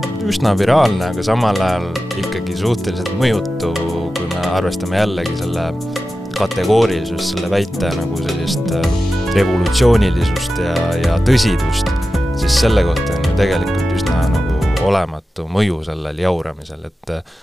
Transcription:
Already playing: analog synth pad E4
0.02 analog synth pad F#2 F#3 A3, tine electric piano F#3 C#4 E4 A4, finger snap, cross-stick, shaker
0.31 shaker
0.45 shaker
0.57 shaker
0.83 tine electric piano B2 B3 D4, analog synth pad B2 F#3 D4, finger snap, cross-stick, shaker
0.88 tine electric piano A4
1.01 shaker
1.13 shaker
1.40 shaker
1.56 finger snap, cross-stick, shaker
1.69 shaker
1.95 finger snap, cross-stick, shaker
2.11 finger snap, cross-stick, shaker
2.21 analog synth pad F#2 E4, tine electric piano F#3 C#4 E4, finger snap, cross-stick, shaker
2.26 tine electric piano A4
2.51 shaker
2.65 shaker
2.78 tine electric piano A3 F#4, shaker
2.93 tine electric piano C#4 A4
3.06 tine electric piano B4, finger snap, cross-stick, shaker
3.21 tine electric piano E4 C#5, shaker
3.31 tine electric piano C#3 C#4 E4, analog synth pad C#3 G#3 B3, shaker
3.36 tine electric piano B4
3.61 shaker
3.76 finger snap, cross-stick, shaker
3.89 shaker
4.16 finger snap, cross-stick, shaker
4.31 finger snap, cross-stick, shaker
4.42 analog synth pad F#2 F#3 A3, tine electric piano F#3 C#4 E4 A4, finger snap, cross-stick, shaker
4.71 shaker
4.86 shaker
4.98 shaker
5.23 tine electric piano B2 B3 D4, analog synth pad B2 D4, finger snap, cross-stick, shaker
5.28 tine electric piano A4
5.41 shaker
5.53 shaker
5.81 shaker
5.96 finger snap, cross-stick, shaker
6.09 shaker
6.36 finger snap, cross-stick, shaker
6.51 finger snap, cross-stick, shaker
6.61 analog synth pad F#2 E4, tine electric piano F#3 C#4 E4, snare, shaker
6.66 tine electric piano A4
6.82 snare
6.91 shaker
7.06 shaker
7.18 snare, shaker
7.37 snare
7.46 shaker
7.62 shaker
7.71 tine electric piano C#3 C#4 E4, analog synth pad C#3 G#3 B3 E4, mid tom, shaker
7.76 tine electric piano B4
7.92 snare
8.01 shaker
8.16 shaker
8.29 tine electric piano B3 G#4, snare, shaker
8.44 tine electric piano B4, floor tom
8.56 tine electric piano E4 C#5, shaker
8.65 floor tom
8.71 tine electric piano G#4 E5, shaker
8.82 upright bass F#1, tine electric piano F#3 C#4 E4 G#4, analog synth pad F#3 C#4 E4 A4, finger snap, kick, cross-stick, crash, shaker
8.91 tine electric piano A4
9.11 kora B4, shaker
9.26 upright bass F#1, kora C#5, shaker
9.38 kora A4, shaker
9.65 upright bass B1, tine electric piano B2 B3 D4 A4, analog synth pad A3 B3 D4, kora B4, finger snap, cross-stick, shaker
9.82 shaker
9.94 kora B4, kick, shaker
10.21 upright bass A1, kora A4, kick, shaker
10.36 finger snap, cross-stick, shaker
10.49 kora B4, shaker
10.75 tine electric piano B2 B3 D4 A4, kora D5, finger snap, cross-stick, shaker
10.92 shaker
11.03 upright bass F#1, tine electric piano F#3 C#4 E4 A4, analog synth pad F#3 C#4 E4 A4, finger snap, kick, cross-stick, shaker
11.32 kora B4, shaker
11.46 upright bass F#1, kora C#5, shaker
11.59 kora A4, shaker
11.86 kora B4, finger snap, kick, cross-stick, shaker
12.02 upright bass A1, shaker
12.13 upright bass C#2, tine electric piano C#3 C#4 E4 B4, analog synth pad C#3 G#3 B3, kora B4, kick, shaker
12.41 upright bass B1, kora G#4, shaker
12.56 kora B4, finger snap, cross-stick, shaker
12.69 upright bass B1, kora B4, kick, shaker
12.95 upright bass C#2, tine electric piano C#3 C#4 E4 B4, kora C#5, finger snap, cross-stick, shaker
13.12 shaker
13.23 upright bass F#1, tine electric piano F#3 C#4 E4 A4, analog synth pad F#3 C#4 A4, finger snap, kick, cross-stick, low conga, shaker
13.51 kora B4, high conga, shaker
13.66 upright bass F#1, kora C#5, shaker
13.79 kora A4, low conga, shaker
13.95 high conga
14.05 upright bass B1, tine electric piano B2 B3 D4 A4, analog synth pad A3 B3 D4, kora B4, finger snap, cross-stick, mid tom, shaker
14.22 mid tom, shaker
14.34 kora B4, kick, low conga, shaker
14.50 high conga
14.62 upright bass A1, kora A4, kick, high conga, shaker
14.77 finger snap, cross-stick, shaker

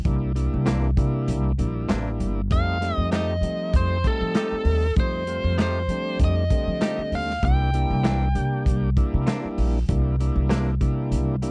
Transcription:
0.05 upright bass C2, tonewheel organ G3 A#3 D4 E4, kick, closed hi-hat
0.35 tonewheel organ G3 A#3 D4 E4, closed hi-hat
0.54 upright bass C2
0.66 clean electric guitar C3 E3 A#3 D4, snare, closed hi-hat
0.97 upright bass C3, tonewheel organ G3 A#3 D4 E4, kick, closed hi-hat
1.28 upright bass C2, closed hi-hat
1.58 upright bass A#1, tonewheel organ G3 A#3 D4 E4, closed hi-hat
1.89 upright bass A1, clean electric guitar C3 E3 A#3 D4, snare, closed hi-hat
2.20 upright bass G1, closed hi-hat
2.51 upright bass F2, tonewheel organ G3 A3 C4 D#4, lead electric guitar F5, kick, closed hi-hat
2.81 tonewheel organ G3 A3 C4 D#4, snare, closed hi-hat
2.95 upright bass F2, lead electric guitar D#5
3.12 clean electric guitar F3 A3 D#4 G4, lead electric guitar D#5, snare, closed hi-hat
3.41 upright bass F3, tonewheel organ G3 A3 C4 D#4, closed hi-hat
3.73 upright bass F2, lead electric guitar C5, kick, closed hi-hat
4.04 tonewheel organ G3 A3 C4 D#4, lead electric guitar A4, kick, closed hi-hat
4.21 upright bass F3
4.35 clean electric guitar F3 A3 D#4 G4, snare, closed hi-hat
4.52 muted upright bass stroke
4.65 upright bass D#2, open hi-hat
4.96 upright bass F2, tonewheel organ G3 A3 C4 D#4, lead electric guitar C5, kick, closed hi-hat
5.27 tonewheel organ G3 A3 C4 F4, closed hi-hat
5.44 upright bass F2
5.58 clean electric guitar F3 A3 D#4 G4, lead electric guitar C5, snare, closed hi-hat
5.88 upright bass F3, tonewheel organ G3 A3 C4 D4, closed hi-hat
6.19 upright bass F2, kick, closed hi-hat
6.24 lead electric guitar D#5
6.50 tonewheel organ D3 G3 A3 C4, kick, closed hi-hat
6.67 upright bass F3
6.81 clean electric guitar F3 A3 D#4 G4, snare, closed hi-hat
6.98 muted upright bass stroke
7.12 upright bass D#2, lead electric guitar F5, open hi-hat
7.30 snare
7.43 upright bass C2, tonewheel organ G3 A#3 D4 E4, lead electric guitar G5, kick, closed hi-hat
7.73 tonewheel organ G3 A#3 D4 E4, closed hi-hat
7.91 upright bass C2
8.04 clean electric guitar C3 E3 A#3 D4, snare, closed hi-hat
8.35 upright bass C3, tonewheel organ G3 A#3 D4 G4, closed hi-hat
8.66 upright bass C2, kick, closed hi-hat
8.97 tonewheel organ G3 A#3 D4 E4, kick, closed hi-hat
9.14 upright bass C3
9.27 clean electric guitar C3 E3 A#3 D4, snare, closed hi-hat
9.45 muted upright bass stroke
9.58 upright bass A#1, open hi-hat
9.88 upright bass C2, tonewheel organ G3 A#3 D4 E4, kick, closed hi-hat
10.20 tonewheel organ G3 A#3 D4 E4, closed hi-hat
10.36 upright bass C2
10.49 clean electric guitar C3 E3 A#3 D4, snare, closed hi-hat
10.81 upright bass C3, tonewheel organ G3 A#3 D4 E4, kick, closed hi-hat
11.11 upright bass C2, closed hi-hat
11.42 tonewheel organ G3 A#3 D4 E4, closed hi-hat

